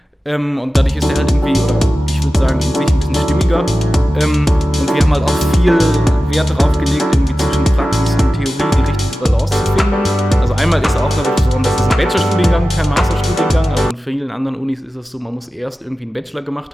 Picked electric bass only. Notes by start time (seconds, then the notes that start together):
0.75 D2
1.16 D2
1.55 A1
1.95 D2
2.34 D2
2.88 D2
3.28 D2
3.68 A1
4.08 D2
4.47 D2
5.00 D2
5.41 D2
5.80 A1
6.20 D2
6.60 D2
7.13 D2
7.53 D2
7.92 A1
8.33 A1
8.59 muted picked electric bass stroke
8.72 G1
9.25 G1
9.66 G1
10.05 G2
10.45 G1
10.85 G1
11.38 G1
11.78 G1
12.18 G2
12.58 G1
12.97 G1
13.50 G1